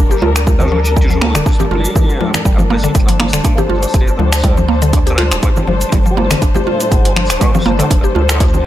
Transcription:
Already playing: analog synth bass F1, string section G3 D4 A4 A#4
0.11 synth pluck G4, shaker
0.22 analog synth bass D2, synth pluck F4, high conga
0.36 finger snap, shaker
0.47 kick, high conga, shaker
0.60 low conga, shaker
0.72 synth pluck F3
0.85 shaker
0.96 synth pluck G3, kick, shaker
1.10 synth pluck F3, shaker
1.21 synth pluck A#3, finger snap, high conga
1.35 analog synth bass D1, synth pluck D3, finger snap, shaker
1.46 synth pluck D4, kick, shaker
1.60 synth pluck G4, low conga, shaker
1.71 analog synth bass G1, synth pluck F4, high conga
1.85 shaker
1.95 kick, high conga, low conga, shaker
2.10 shaker
2.21 synth pluck F3, high conga
2.34 finger snap, low conga, shaker
2.45 analog synth bass G1, synth pluck G3, kick, shaker
2.58 synth pluck F3, high conga, low conga, shaker
2.70 synth pluck A#3, high conga
2.84 synth pluck D3, shaker
2.95 analog synth bass G1, synth pluck G3, string section C5, kick, closed hi-hat, shaker
3.08 synth pluck F3, closed hi-hat, shaker
3.20 synth pluck A#3, finger snap, closed hi-hat, high conga
3.33 analog synth bass D1, synth pluck D3, finger snap, closed hi-hat, shaker
3.44 synth pluck D4, kick, closed hi-hat, shaker
3.58 synth pluck G4, low conga, shaker
3.69 analog synth bass G1, synth pluck F4, high conga
3.83 closed hi-hat, shaker
3.94 analog synth bass F1, kick, closed hi-hat, shaker
4.08 shaker
4.19 analog synth bass D2, synth pluck F3, high conga
4.32 finger snap, closed hi-hat, shaker
4.44 synth pluck G3, kick, closed hi-hat, high conga, shaker
4.57 synth pluck F3, low conga, shaker
4.68 synth pluck A#3
4.82 synth pluck D3, closed hi-hat, shaker
4.93 synth pluck D4, kick, closed hi-hat, shaker
5.07 synth pluck G4, closed hi-hat, shaker
5.18 synth pluck F4, finger snap, closed hi-hat, high conga
5.32 analog synth bass D1, finger snap, closed hi-hat, shaker
5.43 kick, closed hi-hat, shaker
5.56 low conga, shaker
5.67 analog synth bass G1, synth pluck F3, high conga
5.81 closed hi-hat, shaker
5.92 analog synth bass G1, synth pluck G3, kick, closed hi-hat, high conga, low conga, shaker
6.06 synth pluck F3, shaker
6.17 synth pluck A#3, high conga
6.31 synth pluck D3, finger snap, closed hi-hat, low conga, shaker
6.42 analog synth bass G1, synth pluck D4, kick, closed hi-hat, shaker
6.54 synth pluck G4, high conga, low conga, shaker
6.67 synth pluck F4, high conga
6.80 closed hi-hat, shaker
6.92 analog synth bass G1, kick, closed hi-hat, shaker
7.05 closed hi-hat, shaker
7.16 synth pluck F3, finger snap, closed hi-hat, high conga
7.30 analog synth bass D1, finger snap, closed hi-hat, shaker
7.41 synth pluck G3, kick, closed hi-hat, shaker
7.55 synth pluck F3, low conga, shaker
7.66 analog synth bass G1, synth pluck A#3, high conga
7.79 synth pluck D3, closed hi-hat, shaker
7.90 analog synth bass F1, synth pluck D4, kick, closed hi-hat, shaker
8.04 synth pluck G4, shaker
8.15 analog synth bass D2, synth pluck F4, high conga
8.29 finger snap, closed hi-hat, shaker
8.40 kick, closed hi-hat, high conga, shaker
8.54 low conga, shaker

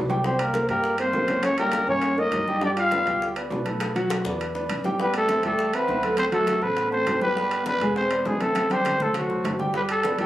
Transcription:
Already playing: upright bass C2
0.10 grand piano G3 G4 G5, high bongo, high conga, low timbale
0.24 grand piano G3 G4 G5, trombone C4, trumpet C5, high bongo, high conga
0.39 trombone A#3, trumpet A#4, high bongo, high conga, high timbale
0.54 grand piano A#3 A#4 C5, high bongo, high conga, high timbale
0.68 upright bass G2, grand piano G3 G4 G5, trombone A#3, trumpet A#4, high conga, high timbale
0.84 high bongo, high conga
0.98 grand piano A#3 A#4 C5, trombone C4, trumpet C5, high bongo, high conga, high timbale
1.13 upright bass C#2, grand piano A#3 A#4 C5, high bongo, low bongo, high conga, low timbale
1.28 grand piano A#3 A#4 C#5, high bongo, high conga, high timbale
1.43 trombone C#4, trumpet C#5, high bongo, high conga, high timbale
1.58 grand piano G3 G4 G5, trombone A#3, trumpet A#4, high bongo, high conga, high timbale
1.72 high bongo, high conga, high timbale
1.87 upright bass G2, grand piano A#3 A#4 C#5, trombone C#4, trumpet C#5
2.02 high bongo, high conga, high timbale
2.18 grand piano A#3 A#4 C#5, trombone D#4, trumpet D#5, high bongo, high conga
2.31 upright bass G2, high bongo, low bongo, high conga, high timbale, low timbale
2.47 grand piano G3 G4 G5, high bongo, high conga
2.61 grand piano G3 G4 G5, trombone D4, trumpet D5, high bongo, high conga
2.76 trombone F4, trumpet F5, high bongo, high conga, high timbale
2.91 grand piano B3 B4 D5, high bongo, high conga, high timbale
3.05 upright bass D2, grand piano G3 G4 G5, high conga, high timbale
3.22 high bongo, high conga
3.36 grand piano B3 B4 D5, high bongo, high conga, high timbale
3.50 upright bass B1, grand piano B3 B4 D5, high bongo, low bongo, high conga, low timbale
3.66 grand piano A3 A4 B4, high bongo, high conga, high timbale
3.80 high bongo, high conga, high timbale
3.95 grand piano F#3 F#4 F#5, high bongo, high conga, high timbale
4.10 high bongo, high conga, high timbale
4.25 upright bass E2, grand piano B3 B4 D5, high bongo
4.40 high conga, high timbale
4.55 grand piano B3 B4 D5, low bongo, high conga
4.69 upright bass A1, high conga, high timbale
4.84 grand piano G3 G4 G5, low bongo, high conga
4.99 grand piano G3 G4 G5, trombone B3, trumpet B4, high bongo, high conga
5.14 trombone A3, trumpet A4, high bongo, high conga, high timbale
5.29 grand piano C4 C5 E5, high bongo, high conga, high timbale
5.43 upright bass E2, grand piano G3 G4 G5, trombone A3, trumpet A4, high conga, high timbale
5.59 high bongo, high conga
5.73 trombone B3, grand piano C4 C5 E5, trumpet B4, high bongo, high conga, high timbale
5.88 upright bass D2, grand piano C4 C5 E5, high bongo, low bongo, high conga
6.03 grand piano A3 A4 C5, high bongo, high conga, high timbale
6.17 trombone C4, trumpet C5, high bongo, high conga, high timbale
6.32 grand piano F#3 F#4 F#5, trombone A3, trumpet A4, high bongo, high conga, high timbale
6.47 high bongo, high conga, high timbale
6.61 upright bass A1, grand piano A3 A4 C5, trombone B3, trumpet B4
6.77 high bongo, high conga, high timbale
6.91 grand piano A3 A4 C5, trombone C4, trumpet C5, high bongo, high conga
7.06 upright bass G1, high bongo, low bongo, high conga, high timbale, low timbale
7.21 grand piano G3 G4 G5, trombone B3, trumpet B4, high bongo, high conga
7.36 grand piano G3 G4 G5, high bongo, high conga
7.51 high bongo, high conga, high timbale
7.65 trombone B3, grand piano B3 B4 D5, trumpet B4, high bongo, high conga, high timbale
7.81 upright bass E1, grand piano G#3 G#4 G#5, high conga, high timbale
7.96 trombone C4, trumpet C5, high bongo, high conga
8.11 grand piano B3 B4 D5, high bongo, high conga, high timbale
8.25 upright bass A1, trombone G#3, grand piano B3 B4 D5, trumpet G#4, high bongo, low bongo, high conga, low timbale
8.39 trombone A3, grand piano C4 C5 E5, trumpet A4, high bongo, high conga, high timbale
8.55 high bongo, high conga, high timbale
8.69 grand piano G3 G4 G5, trombone C4, trumpet C5, high bongo, high conga, high timbale
8.85 high bongo, low conga, high timbale
8.99 upright bass D2, trombone A3, grand piano A3 A4 C5, trumpet A4, low conga
9.13 trombone F#3, trumpet F#4, high bongo, low conga, high timbale
9.30 grand piano A3 A4 C5, high bongo, low conga
9.44 upright bass G1, high bongo, low bongo, low conga, high timbale, low timbale
9.59 grand piano G3 G4 G5, high bongo, low conga
9.74 grand piano G3 G4 G5, trumpet B4, high bongo, high conga
9.89 trumpet A4, high bongo, high conga, high timbale
10.03 grand piano B3 B4 D5, high bongo, high conga, high timbale
10.18 upright bass D2, grand piano G3 G4 G5, trumpet A4, high conga, high timbale

